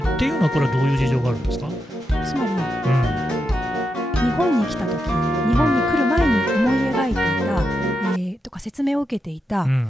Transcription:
<<
  \new Staff \with { instrumentName = "Trumpet" } { \time 9/8 \tempo 4. = 88 bes'2.~ bes'8 r4 | ges'8 a'8 ges'8 f'8 ges'8 a'8 ges'4 f'8 | ges'8 f'8 ees'4 f'4 f'4. | bes'8 c''8 bes'8 a'8 bes'8 c''8 bes'4 a'32 bes'32 r16 | }
  \new Staff \with { instrumentName = "Mandolin" } { \time 9/8 ges'2.~ ges'8 r4 | ees'8 f'8 ees'8 des'8 ees'8 f'8 ees'4 des'8 | ees'8 des'8 bes4 bes4 bes4. | ges'8 a'8 ges'8 f'8 ges'8 a'8 ges'4 f'32 ges'32 r16 | }
  \new Staff \with { instrumentName = "Euphonium" } { \time 9/8 bes8 bes8 bes8 bes8 bes8 bes8 bes8 bes8 bes8 | r8 bes8 r8 bes8 r8 bes8 r8 bes8 bes8 | r8 bes8 r8 bes8 r8 bes8 r8 bes8 bes8 | r8 bes8 r8 bes8 r8 bes8 r8 bes8 bes8 | }
  \new Staff \with { instrumentName = "Euphonium" } { \clef bass \time 9/8 ges8 ges8 ges8 ges8 ges8 ges8 ges8 ges8 ges8 | r8 ges8 r8 ges8 r8 ges8 r8 ges8 ges8 | r8 ges8 r8 ges8 r8 ges8 r8 ges8 ges8 | r8 ges8 r8 ges8 r8 ges8 r8 ges8 ges8 | }
  \new Staff \with { instrumentName = "Tuba" } { \clef bass \time 9/8 ees,4 bes,,4 ees,4 bes,,4. | ees,4 bes,,4 ees,4 bes,,4. | ees,4 bes,,4 ees,4 bes,,4. | ges,4 des,4 ges,4 des,4. | }
  \new DrumStaff \with { instrumentName = "Drums" } \drummode { \time 9/8 bd16 sn16 sn16 sn16 sn16 sn16 sn16 sn16 <bd sn>16 sn16 sn16 sn16 bd16 sn16 sn16 sn16 sn16 sn16 | bd16 sn16 sn16 sn16 sn16 sn16 sn16 sn16 <bd sn>16 sn16 sn8 bd16 sn16 sn8 sn8 | bd16 sn16 sn16 sn16 sn16 sn16 sn16 sn16 <bd sn>16 sn16 sn8 bd16 sn16 sn8 sn16 sn16 | bd16 sn16 sn16 sn16 sn16 sn16 sn16 sn16 <bd sn>16 sn16 sn8 bd16 sn16 sn8 sn16 sn16 | }
>>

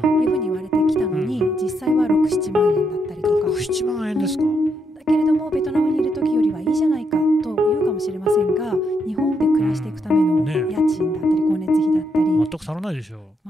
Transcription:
\new Staff \with { instrumentName = "Tine electric piano" } { \time 11/8 \key cis \dorian \tempo 4 = 131 dis'8 fis'4 dis'8 fis'4 fis'4 dis'8 dis'8 fis'8 | gis'8 fis'4 gis'8 fis'8 fis'4 cis'8 dis'4 r8 | dis'4 fis'8 dis'8 fis'8 dis'4 dis'4 dis'4 | gis'8 fis'4 gis'8 fis'8 fis'4 cis'8 dis'4 r8 |
dis'4 fis'8 dis'8 fis'8 dis'4 dis'4 dis'4 | }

